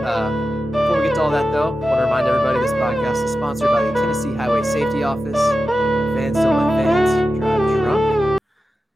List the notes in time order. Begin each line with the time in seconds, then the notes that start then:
0.05 D2 A2 B4
0.74 D5
0.94 C#5
1.11 B4
1.30 A4
1.83 E5
2.20 D5
2.55 C#5
2.90 B4
3.62 D5
3.77 C#5
3.95 B4
4.47 D5
4.63 C#5
4.81 B4
5.34 D5
5.52 C#5
5.68 D2 A2 B4
6.36 E4
6.51 D4
6.69 E4
6.86 F#4
7.43 A4
7.58 G4
7.76 F#4
7.94 A4
8.10 G4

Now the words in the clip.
Uh, before we get to all that, though, want to remind everybody this podcast is sponsored by the Tennessee Highway Safety Office. Fans don't let fans drive drunk.